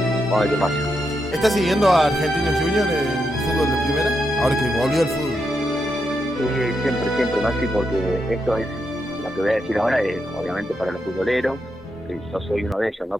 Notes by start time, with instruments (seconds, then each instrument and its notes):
Already playing: double bass section B1, tuba B1, harp B2 G3 F4 G4 G5, viola section G3 G4, french horn section E4, cello section G4, oboe E5, violin section E5 E6, flute E5, clarinet E5
0.10 harp D5
0.35 double bass section D2, tuba D2, harp D3, viola section D4 F4, french horn section F4, cello section A4, oboe F5, flute F5, violin section F5 F6, clarinet F5
0.60 viola section B3 D4, harp B3
0.83 viola section D4 F4, harp F4
1.08 viola section B3 D4, harp D5
1.31 double bass section D2, tuba D2, viola section D4 F4, french horn section G4, cello section B4, harp B4, clarinet G5, flute G5, violin section G5 G6, oboe G5
1.57 viola section B3 D4, harp F5
1.83 viola section D4 F4, cello section A4, harp D6
2.08 viola section B3 D4, harp F5
2.34 double bass section D2, tuba D2, viola section D4 F4, cello section G4, harp D5
2.59 viola section B3 D4, harp F4
2.83 harp B3, viola section D4 F4, cello section F4
3.08 viola section B3 D4, harp D4
3.32 double bass section D2, tuba D2, harp D3, viola section G#3 E4, cello section E4, french horn section G#4, flute G#5, clarinet G#5, violin section G#5 G#6, oboe G#5
3.58 viola section B3 D4, harp B3
3.82 viola section G#3 E4, cello section D4, harp E4
4.06 viola section B3 D4, harp E5
4.32 double bass section D2, tuba D2, viola section G#3 E4, cello section E4, harp B4
4.58 viola section B3 D4, harp E5
4.82 viola section G#3 E4, french horn section E4, cello section G#4, violin section E5 E6, clarinet E5, flute E5, oboe E5, harp E6
5.08 viola section B3 D4, harp E5
5.33 tuba D2, double bass section D2, viola section G#3 E4, french horn section D4, harp E4, clarinet D5, flute D5, violin section D5 D6
5.38 oboe D5
5.59 viola section B3 D4, harp B3
5.85 harp G#3, viola section G#3 E4
6.10 viola section B3 D4, harp B3
6.33 tuba C2, double bass section C2, harp C3, french horn section B3, viola section C4 E4, cello section A4, violin section B4 B5, clarinet B4, flute B4
6.38 oboe B4
6.61 viola section A3 C4, harp A3
6.86 viola section C4 E4, harp E4
7.12 viola section A3 C4, harp E5
7.36 tuba C2, double bass section C2, viola section C4 E4, cello section E4, harp A4
7.66 viola section A3 C4, harp E5
7.91 french horn section A3, viola section C4 E4, cello section G4, violin section A4 A5, clarinet A4, flute A4
7.95 oboe A4
8.21 viola section A3 C4, harp E5
8.47 tuba F1, double bass section F2, harp F3, viola section C4 F4, french horn section D4, cello section F4, flute D5, clarinet D5, violin section D5 D6, oboe D5
8.76 viola section A3 A4, harp F4
9.04 viola section C4 F4, harp C5
9.31 viola section A3 A4, harp A4
9.58 tuba E1, double bass section E2, harp E3, viola section C4 A4, french horn section D4, cello section A4, clarinet D5, oboe D5, violin section D5 D6, flute D5
9.88 viola section A3 C5, harp A3
10.14 viola section C4 A4, harp A4
10.43 viola section A3 C5, harp C5
10.71 tuba E1, double bass section E2, viola section C4 A4, french horn section C4, harp A4, oboe C5, clarinet C5, flute C5, violin section C5 C6
10.99 viola section A3 C5, harp A5
11.26 viola section C4 A4, harp C6
11.55 viola section A3 C5, harp A5
11.82 tuba E1, double bass section E2, timpani E2, harp E3, viola section G#3 G#4
11.91 timpani E2
12.00 timpani E2
12.07 timpani E2, viola section B3 B4
12.12 timpani E2, harp B3
12.24 timpani E2
12.31 timpani E2
12.37 timpani E2, viola section G#3 G#4, harp G#4
12.47 timpani E2
12.56 timpani E2
12.63 timpani E2, viola section B3 B4
12.68 harp B4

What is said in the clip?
vamos a ver qué pasa. ¿Estás siguiendo a Argentinos Junior en fútbol de primera? Ahora que volvió el fútbol. Sí, siempre, siempre, Maxi, porque esto es, lo que voy a decir ahora es obviamente para los futboleros, que yo soy uno de ellos, ¿no?